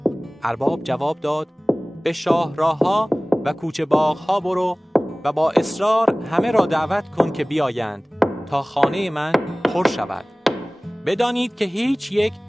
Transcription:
\new DrumStaff \with { instrumentName = "Drums" } \drummode { \time 4/4 \tempo 4 = 147 bd4 r8 bd8 r4 r4 | bd4 r8 bd8 r8. bd16 r8 bd8 | bd4 r8 bd8 r4 r4 | bd4 r8 bd8 r8. bd16 r8 bd8 |
bd4 r8 bd8 r4 r4 | bd4 r8 bd8 r8. bd16 r8 bd8 | bd4 r8 bd8 r4 r4 | }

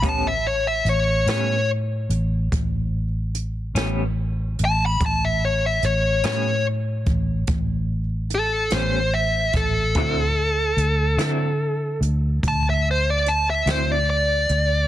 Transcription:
<<
  \new Staff \with { instrumentName = "Lead electric guitar" } { \time 12/8 \key a \mixolydian \tempo 4. = 48 a''16 e''16 cis''16 e''16 cis''8 cis''8 r2. r8 a''16 b''16 | a''16 e''16 cis''16 e''16 cis''8 cis''8 r2 a'8 c''8 e''8 a'8~ | a'2~ a'8 r8 a''16 e''16 c''16 d''16 a''16 e''16 c''16 d''16 d''4 | }
  \new Staff \with { instrumentName = "Clean electric guitar" } { \time 12/8 \key a \mixolydian <a, g b cis'>8 r4 <a, g b cis'>8 r2 r8 <a, g b cis'>8 r4 | r4. <a, g b cis'>8 r2 r8 <a, g b cis'>8 r4 | <d fis c' e'>8 r4 <d fis c' e'>8 r2 r8 <d fis c' e'>8 r4 | }
  \new Staff \with { instrumentName = "Fingered electric bass" } { \clef bass \time 12/8 \key a \mixolydian a,,4 a,,8 a,4 a,,8 a,,4. a,,4 a,,8 | a,,4 a,,8 a,4 a,,8 a,,4. a,,4 a,,8 | d,4 d,8 d4 d,8 d,4. d,4 d,8 | }
  \new DrumStaff \with { instrumentName = "Drums" } \drummode { \time 12/8 <hh bd>4 hh8 <hh sn>4 hh8 <hh bd>4 hh8 <hh sn>4 hh8 | <hh bd>4 hh8 <hh sn>4 <hh bd>8 <hh bd>4 hh8 <hh sn>4 <hh bd sn>8 | <hh bd>4 hh8 <hh sn>4 hh8 <hh bd>4 hh8 <hh sn>4 hh8 | }
>>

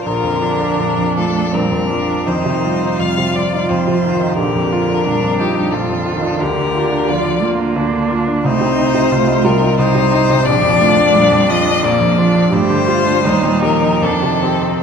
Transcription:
<<
  \new Staff \with { instrumentName = "Violin" } { \time 3/4 \key bes \major \tempo 4 = 87 bes'4. a'8 bes'4 | c''4 f''8 d''8 c''4 | bes'4. g'8 a'4 | bes'4 d''8 r4. |
c''4. bes'8 c''4 | d''4. ees''8 d''4 | c''4. bes'8 a'4 | }
  \new Staff \with { instrumentName = "Viola" } { \time 3/4 \key bes \major f'8 d'4. c'8 d'8 | ees'4 f'2 | g'8 f'8 d'8 ees'8 f'4 | g'4 f'8 f'8 d'4 |
ees'4 f'4 ees'4 | d'2 bes8 d'8 | g'8 f'8 ees'4 d'8 c'8 | }
  \new Staff \with { instrumentName = "Cello" } { \clef bass \time 3/4 \key bes \major d4 f8 a8 g8 f8 | ees8 g4. f8 ees8 | d4 g4 f8 ees8 | d8 d8 f8 bes4. |
a4 a8 g4. | f8 a8 g8 f4. | a4 g8 f8 ees4 | }
  \new Staff \with { instrumentName = "Grand piano" } { \clef bass \time 3/4 \key bes \major bes,,16 f,16 f'16 d'16 bes,,16 f,16 f'16 d'16 bes,,16 f,16 f'16 d'16 | f,16 c16 f'16 ees'16 f,16 c16 f'16 ees'16 f,16 c16 f'16 ees'16 | bes,,16 f,16 f'16 d'16 bes,,16 f,16 f'16 d'16 bes,,16 f,16 f'16 d'16 | d,16 d16 f'16 d'16 d,16 d16 f'16 d'16 d,16 d16 f'16 d'16 |
c,16 c16 ees'16 c16 c,16 ees'16 c16 ees'16 c,16 c16 ees'16 c16 | bes,,16 f,16 f'16 d'16 bes,,16 f,16 f'16 d'16 bes,,16 f,16 f'16 d'16 | g,16 d16 g'16 d'16 ees,16 bes,16 g'16 ees'16 f,16 c16 g'16 ees'16 | }
>>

